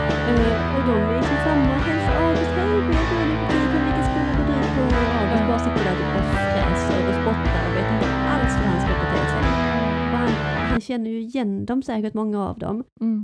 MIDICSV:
0, 0, Header, 1, 4, 480
1, 0, Start_track
1, 0, Tempo, 566038
1, 559, Time_signature, 4, 2, 24, 8
1, 9134, End_track
2, 0, Start_track
2, 0, Title_t, "Overdriven electric guitar"
2, 0, Program_c, 0, 29
2, 0, Note_on_c, 0, 50, 78
2, 0, Note_on_c, 0, 57, 99
2, 0, Note_on_c, 0, 62, 96
2, 330, Note_off_c, 0, 50, 0
2, 330, Note_on_c, 0, 52, 85
2, 339, Note_off_c, 0, 62, 0
2, 339, Note_on_c, 0, 64, 88
2, 341, Note_off_c, 0, 57, 0
2, 341, Note_on_c, 0, 59, 89
2, 1038, Note_off_c, 0, 52, 0
2, 1042, Note_on_c, 0, 50, 93
2, 1043, Note_off_c, 0, 64, 0
2, 1044, Note_off_c, 0, 59, 0
2, 1054, Note_on_c, 0, 57, 92
2, 1057, Note_on_c, 0, 62, 102
2, 1512, Note_off_c, 0, 57, 0
2, 1514, Note_off_c, 0, 50, 0
2, 1515, Note_on_c, 0, 55, 109
2, 1519, Note_off_c, 0, 62, 0
2, 1530, Note_on_c, 0, 62, 105
2, 1535, Note_on_c, 0, 67, 117
2, 1751, Note_off_c, 0, 55, 0
2, 1753, Note_on_c, 0, 52, 88
2, 1758, Note_off_c, 0, 62, 0
2, 1760, Note_off_c, 0, 67, 0
2, 1761, Note_on_c, 0, 59, 94
2, 1767, Note_on_c, 0, 64, 95
2, 2470, Note_off_c, 0, 52, 0
2, 2474, Note_off_c, 0, 59, 0
2, 2477, Note_off_c, 0, 64, 0
2, 2477, Note_on_c, 0, 45, 83
2, 2482, Note_on_c, 0, 52, 92
2, 2492, Note_on_c, 0, 57, 86
2, 2952, Note_off_c, 0, 45, 0
2, 2954, Note_off_c, 0, 52, 0
2, 2957, Note_on_c, 0, 48, 91
2, 2959, Note_off_c, 0, 57, 0
2, 2969, Note_on_c, 0, 55, 101
2, 2977, Note_on_c, 0, 60, 110
2, 3691, Note_off_c, 0, 48, 0
2, 3691, Note_on_c, 0, 50, 85
2, 3692, Note_off_c, 0, 55, 0
2, 3692, Note_on_c, 0, 57, 98
2, 3699, Note_off_c, 0, 60, 0
2, 3699, Note_on_c, 0, 62, 90
2, 4159, Note_off_c, 0, 50, 0
2, 4159, Note_off_c, 0, 57, 0
2, 4163, Note_off_c, 0, 62, 0
2, 4168, Note_on_c, 0, 52, 84
2, 4172, Note_on_c, 0, 59, 99
2, 4182, Note_on_c, 0, 64, 87
2, 4877, Note_off_c, 0, 52, 0
2, 4879, Note_off_c, 0, 59, 0
2, 4884, Note_off_c, 0, 64, 0
2, 4889, Note_on_c, 0, 50, 97
2, 4897, Note_on_c, 0, 57, 99
2, 4902, Note_on_c, 0, 62, 110
2, 5358, Note_off_c, 0, 50, 0
2, 5361, Note_off_c, 0, 57, 0
2, 5364, Note_off_c, 0, 62, 0
2, 5369, Note_on_c, 0, 55, 103
2, 5375, Note_on_c, 0, 62, 107
2, 5381, Note_on_c, 0, 67, 118
2, 5597, Note_off_c, 0, 55, 0
2, 5600, Note_off_c, 0, 62, 0
2, 5601, Note_on_c, 0, 52, 85
2, 5603, Note_off_c, 0, 67, 0
2, 5612, Note_on_c, 0, 59, 104
2, 5616, Note_on_c, 0, 64, 90
2, 6313, Note_off_c, 0, 52, 0
2, 6318, Note_off_c, 0, 59, 0
2, 6320, Note_off_c, 0, 64, 0
2, 6320, Note_on_c, 0, 45, 87
2, 6324, Note_on_c, 0, 52, 96
2, 6332, Note_on_c, 0, 57, 107
2, 6792, Note_off_c, 0, 45, 0
2, 6794, Note_off_c, 0, 52, 0
2, 6798, Note_off_c, 0, 57, 0
2, 6805, Note_on_c, 0, 48, 95
2, 6810, Note_on_c, 0, 55, 106
2, 6817, Note_on_c, 0, 60, 103
2, 7509, Note_off_c, 0, 48, 0
2, 7512, Note_on_c, 0, 50, 88
2, 7516, Note_off_c, 0, 55, 0
2, 7520, Note_off_c, 0, 60, 0
2, 7521, Note_on_c, 0, 57, 91
2, 7528, Note_on_c, 0, 62, 103
2, 7980, Note_off_c, 0, 50, 0
2, 7984, Note_on_c, 0, 52, 78
2, 7992, Note_off_c, 0, 57, 0
2, 7994, Note_off_c, 0, 62, 0
2, 7998, Note_on_c, 0, 59, 95
2, 7998, Note_on_c, 0, 64, 98
2, 8703, Note_off_c, 0, 52, 0
2, 8707, Note_on_c, 0, 50, 96
2, 8710, Note_off_c, 0, 59, 0
2, 8710, Note_off_c, 0, 64, 0
2, 8714, Note_on_c, 0, 57, 95
2, 8715, Note_on_c, 0, 62, 116
2, 8945, Note_off_c, 0, 50, 0
2, 8948, Note_off_c, 0, 57, 0
2, 8948, Note_off_c, 0, 62, 0
2, 8949, Note_on_c, 0, 52, 84
2, 8956, Note_on_c, 0, 59, 99
2, 8963, Note_on_c, 0, 64, 99
2, 9134, Note_off_c, 0, 52, 0
2, 9134, Note_off_c, 0, 59, 0
2, 9134, Note_off_c, 0, 64, 0
2, 9134, End_track
3, 0, Start_track
3, 0, Title_t, "Picked electric bass"
3, 0, Program_c, 1, 34
3, 0, Note_on_c, 1, 38, 89
3, 284, Note_off_c, 1, 38, 0
3, 315, Note_on_c, 1, 40, 91
3, 1004, Note_off_c, 1, 40, 0
3, 1046, Note_on_c, 1, 38, 94
3, 1490, Note_off_c, 1, 38, 0
3, 1518, Note_on_c, 1, 43, 98
3, 1742, Note_off_c, 1, 43, 0
3, 1756, Note_on_c, 1, 40, 91
3, 2445, Note_off_c, 1, 40, 0
3, 2479, Note_on_c, 1, 33, 94
3, 2926, Note_off_c, 1, 33, 0
3, 2963, Note_on_c, 1, 36, 94
3, 3648, Note_off_c, 1, 36, 0
3, 3677, Note_on_c, 1, 38, 92
3, 4125, Note_off_c, 1, 38, 0
3, 4162, Note_on_c, 1, 40, 89
3, 4847, Note_off_c, 1, 40, 0
3, 4885, Note_on_c, 1, 38, 90
3, 5329, Note_off_c, 1, 38, 0
3, 5368, Note_on_c, 1, 43, 89
3, 5587, Note_off_c, 1, 43, 0
3, 5605, Note_on_c, 1, 40, 100
3, 6288, Note_off_c, 1, 40, 0
3, 6320, Note_on_c, 1, 33, 93
3, 6766, Note_off_c, 1, 33, 0
3, 6802, Note_on_c, 1, 36, 103
3, 7486, Note_off_c, 1, 36, 0
3, 7517, Note_on_c, 1, 38, 83
3, 7963, Note_off_c, 1, 38, 0
3, 7993, Note_on_c, 1, 40, 87
3, 8681, Note_off_c, 1, 40, 0
3, 8718, Note_on_c, 1, 38, 94
3, 8940, Note_off_c, 1, 38, 0
3, 8970, Note_on_c, 1, 40, 95
3, 9134, Note_off_c, 1, 40, 0
3, 9134, End_track
4, 0, Start_track
4, 0, Title_t, "Drums"
4, 76, Note_on_c, 9, 46, 65
4, 78, Note_on_c, 9, 38, 102
4, 161, Note_off_c, 9, 46, 0
4, 162, Note_off_c, 9, 38, 0
4, 309, Note_on_c, 9, 49, 100
4, 314, Note_on_c, 9, 36, 111
4, 393, Note_off_c, 9, 49, 0
4, 399, Note_off_c, 9, 36, 0
4, 1030, Note_on_c, 9, 46, 63
4, 1032, Note_on_c, 9, 38, 113
4, 1115, Note_off_c, 9, 46, 0
4, 1116, Note_off_c, 9, 38, 0
4, 1396, Note_on_c, 9, 36, 90
4, 1480, Note_off_c, 9, 36, 0
4, 1519, Note_on_c, 9, 36, 105
4, 1522, Note_on_c, 9, 46, 61
4, 1604, Note_off_c, 9, 36, 0
4, 1607, Note_off_c, 9, 46, 0
4, 1756, Note_on_c, 9, 36, 94
4, 1841, Note_off_c, 9, 36, 0
4, 1990, Note_on_c, 9, 46, 55
4, 1991, Note_on_c, 9, 38, 102
4, 2075, Note_off_c, 9, 46, 0
4, 2076, Note_off_c, 9, 38, 0
4, 2480, Note_on_c, 9, 36, 125
4, 2483, Note_on_c, 9, 49, 108
4, 2565, Note_off_c, 9, 36, 0
4, 2567, Note_off_c, 9, 49, 0
4, 2959, Note_on_c, 9, 46, 59
4, 2961, Note_on_c, 9, 38, 104
4, 3044, Note_off_c, 9, 46, 0
4, 3045, Note_off_c, 9, 38, 0
4, 3314, Note_on_c, 9, 36, 87
4, 3399, Note_off_c, 9, 36, 0
4, 3436, Note_on_c, 9, 36, 98
4, 3437, Note_on_c, 9, 46, 67
4, 3520, Note_off_c, 9, 36, 0
4, 3521, Note_off_c, 9, 46, 0
4, 3676, Note_on_c, 9, 36, 88
4, 3761, Note_off_c, 9, 36, 0
4, 3915, Note_on_c, 9, 46, 62
4, 3917, Note_on_c, 9, 38, 106
4, 4000, Note_off_c, 9, 46, 0
4, 4002, Note_off_c, 9, 38, 0
4, 4153, Note_on_c, 9, 49, 100
4, 4158, Note_on_c, 9, 36, 110
4, 4238, Note_off_c, 9, 49, 0
4, 4243, Note_off_c, 9, 36, 0
4, 4883, Note_on_c, 9, 46, 63
4, 4884, Note_on_c, 9, 38, 112
4, 4967, Note_off_c, 9, 46, 0
4, 4969, Note_off_c, 9, 38, 0
4, 5245, Note_on_c, 9, 36, 82
4, 5330, Note_off_c, 9, 36, 0
4, 5365, Note_on_c, 9, 36, 100
4, 5367, Note_on_c, 9, 46, 63
4, 5449, Note_off_c, 9, 36, 0
4, 5452, Note_off_c, 9, 46, 0
4, 5604, Note_on_c, 9, 36, 97
4, 5688, Note_off_c, 9, 36, 0
4, 5844, Note_on_c, 9, 46, 53
4, 5845, Note_on_c, 9, 38, 99
4, 5929, Note_off_c, 9, 46, 0
4, 5930, Note_off_c, 9, 38, 0
4, 6318, Note_on_c, 9, 46, 62
4, 6323, Note_on_c, 9, 36, 116
4, 6403, Note_off_c, 9, 46, 0
4, 6407, Note_off_c, 9, 36, 0
4, 6793, Note_on_c, 9, 46, 56
4, 6794, Note_on_c, 9, 38, 113
4, 6877, Note_off_c, 9, 46, 0
4, 6879, Note_off_c, 9, 38, 0
4, 7157, Note_on_c, 9, 36, 86
4, 7242, Note_off_c, 9, 36, 0
4, 7267, Note_on_c, 9, 46, 64
4, 7275, Note_on_c, 9, 36, 95
4, 7352, Note_off_c, 9, 46, 0
4, 7360, Note_off_c, 9, 36, 0
4, 7517, Note_on_c, 9, 36, 89
4, 7602, Note_off_c, 9, 36, 0
4, 7759, Note_on_c, 9, 46, 59
4, 7760, Note_on_c, 9, 38, 102
4, 7844, Note_off_c, 9, 46, 0
4, 7845, Note_off_c, 9, 38, 0
4, 7994, Note_on_c, 9, 36, 107
4, 7995, Note_on_c, 9, 49, 109
4, 8079, Note_off_c, 9, 36, 0
4, 8080, Note_off_c, 9, 49, 0
4, 8708, Note_on_c, 9, 46, 59
4, 8709, Note_on_c, 9, 38, 108
4, 8792, Note_off_c, 9, 46, 0
4, 8794, Note_off_c, 9, 38, 0
4, 9074, Note_on_c, 9, 36, 82
4, 9134, Note_off_c, 9, 36, 0
4, 9134, End_track
0, 0, End_of_file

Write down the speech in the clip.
Eh, och de är liksom framme och hälsar August, hej vad gör du nu för tiden, vilken skola går du på? Och August bara sitter där och typ bara fräser och spottar och vet inte alls hur han ska bete sig. Nej. Och han, han känner ju igen dem säkert, många av dem, Mm.